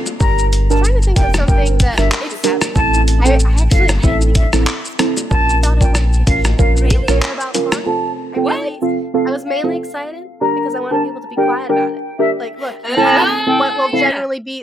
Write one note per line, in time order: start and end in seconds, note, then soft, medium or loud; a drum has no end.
0.06 high bongo medium
0.06 shaker medium
0.20 1.12 G1 loud
0.20 0.66 D4 medium
0.20 0.66 G4 medium
0.20 0.66 A#4 loud
0.20 0.45 A#5 loud
0.20 kick loud
0.20 shaker medium
0.39 shaker medium
0.53 closed hi-hat medium
0.53 shaker medium
0.70 0.82 D4 medium
0.70 0.83 G4 medium
0.70 0.83 A#4 medium
0.70 0.81 A5 medium
0.70 shaker medium
0.84 shaker medium
1.02 shaker soft
1.16 1.43 F1 medium
1.16 1.32 D4 medium
1.16 1.32 G4 medium
1.16 1.32 A#4 medium
1.16 1.30 G5 medium
1.16 kick loud
1.16 closed hi-hat medium
1.16 shaker medium
1.34 cross-stick medium
1.34 high bongo medium
1.34 shaker medium
1.48 1.91 G1 loud
1.48 1.93 D4 medium
1.48 1.94 G4 medium
1.48 1.94 A#4 loud
1.48 1.62 G5 medium
1.48 kick loud
1.48 shaker medium
1.66 shaker medium
1.80 kick loud
1.80 closed hi-hat medium
1.80 shaker medium
1.97 2.10 G1 medium
1.97 2.10 D4 medium
1.97 2.10 G4 medium
1.97 2.10 A#4 medium
1.97 2.09 E5 medium
1.97 cross-stick loud
1.97 shaker medium
2.12 clap loud
2.12 shaker medium
2.30 shaker medium
2.43 2.59 D4 medium
2.43 2.59 G4 medium
2.43 2.60 A#4 medium
2.43 closed hi-hat medium
2.43 low bongo medium
2.43 shaker medium
2.61 cross-stick loud
2.61 high bongo medium
2.61 shaker medium
2.76 3.67 A1 loud
2.76 3.21 C4 loud
2.76 3.21 E4 medium
2.76 3.21 A4 loud
2.76 3.01 A5 loud
2.76 kick loud
2.76 shaker medium
2.94 shaker medium
3.08 closed hi-hat medium
3.08 shaker medium
3.25 3.38 C4 medium
3.25 3.38 E4 medium
3.25 3.38 A4 medium
3.25 3.37 G5 medium
3.25 shaker medium
3.40 shaker medium
3.57 shaker soft
3.71 3.99 G1 loud
3.71 3.87 C4 medium
3.71 3.87 E4 medium
3.71 3.87 A4 medium
3.71 3.85 F5 medium
3.71 kick medium
3.71 closed hi-hat medium
3.71 shaker medium
3.89 cross-stick medium
3.89 high bongo medium
3.89 shaker medium
4.03 4.46 A1 loud
4.03 4.49 C4 medium
4.03 4.49 E4 medium
4.03 4.49 A4 loud
4.03 4.17 E5 medium
4.03 kick medium
4.03 shaker medium
4.21 shaker medium
4.35 4.49 E5 medium
4.35 kick loud
4.35 closed hi-hat medium
4.35 shaker medium
4.53 4.65 A1 medium
4.53 4.65 C4 medium
4.53 4.65 E4 medium
4.53 4.66 A4 medium
4.53 cross-stick medium
4.53 shaker medium
4.67 clap loud
4.67 shaker medium
4.85 shaker medium
4.99 5.14 C4 medium
4.99 5.15 E4 medium
4.99 5.15 A4 medium
4.99 cross-stick medium
4.99 closed hi-hat medium
4.99 low bongo medium
4.99 shaker soft
5.17 high bongo medium
5.17 shaker medium
5.31 6.23 A#1 loud
5.31 5.76 C#4 loud
5.31 5.77 F4 medium
5.31 5.77 A#4 loud
5.31 5.56 A5 loud
5.31 kick loud
5.31 shaker medium
5.49 shaker medium
5.63 closed hi-hat medium
5.63 shaker medium
5.81 5.93 C#4 medium
5.81 5.93 F4 medium
5.81 5.93 A#4 medium
5.81 5.92 G5 medium
5.81 kick loud
5.81 shaker medium
5.95 cross-stick medium
5.95 shaker medium
6.13 shaker soft
6.27 6.54 A1 loud
6.27 6.42 C#4 medium
6.27 6.42 F4 medium
6.27 6.43 A#4 medium
6.27 6.41 F5 medium
6.27 kick medium
6.27 closed hi-hat medium
6.27 shaker medium
6.45 cross-stick medium
6.45 high bongo medium
6.45 shaker medium
6.58 7.01 A#1 loud
6.58 7.04 C#4 medium
6.58 7.04 F4 medium
6.58 7.04 A#4 loud
6.58 6.73 F5 medium
6.58 kick loud
6.58 shaker medium
6.77 shaker soft
6.90 kick loud
6.90 closed hi-hat medium
6.90 shaker medium
7.08 7.20 A#1 loud
7.08 7.21 C#4 medium
7.08 7.21 F4 medium
7.08 7.21 A#4 medium
7.08 7.19 C#5 medium
7.08 cross-stick loud
7.08 shaker medium
7.22 clap loud
7.22 shaker medium
7.41 shaker medium
7.54 7.70 C#4 medium
7.54 7.70 F4 medium
7.54 7.70 A#4 medium
7.54 closed hi-hat medium
7.54 low bongo medium
7.54 shaker medium
7.72 cross-stick loud
7.72 high bongo medium
7.72 shaker medium
7.86 8.32 C4 medium
7.86 8.32 F4 medium
7.86 8.32 A4 loud
7.86 8.11 A5 loud
8.36 8.48 C4 medium
8.36 8.48 F4 medium
8.36 8.49 A4 medium
8.36 8.47 G5 medium
8.82 8.97 C4 medium
8.82 8.98 F4 medium
8.82 8.98 A4 medium
8.82 8.96 F5 medium
9.14 9.29 C4 medium
9.14 9.30 F4 medium
9.14 9.30 A4 loud
9.14 9.28 F5 medium
9.46 9.60 F5 medium
9.63 9.76 C4 medium
9.63 9.76 F4 medium
9.63 9.76 A4 medium
10.41 10.87 D4 medium
10.41 10.87 G4 medium
10.41 10.87 A#4 loud
10.41 10.67 A#5 loud
10.91 11.03 D4 medium
10.91 11.04 G4 medium
10.91 11.04 A#4 medium
10.91 11.02 A5 medium
11.37 11.53 D4 medium
11.37 11.53 G4 medium
11.37 11.53 A#4 medium
11.37 11.51 G5 medium
11.69 11.85 D4 medium
11.69 11.85 G4 medium
11.69 11.85 A#4 loud
11.69 11.83 G5 medium
12.19 12.31 D4 medium
12.19 12.32 G4 medium
12.19 12.32 A#4 medium
12.19 12.30 E5 medium
12.97 13.42 C4 medium
12.97 13.43 E4 medium
12.97 13.43 A4 loud
12.97 13.22 A5 loud
13.46 13.59 C4 medium
13.46 13.59 E4 medium
13.46 13.59 A4 medium
13.46 13.58 G5 medium
13.93 14.08 C4 medium
13.93 14.08 E4 medium
13.93 14.09 A4 medium
13.93 14.07 F5 medium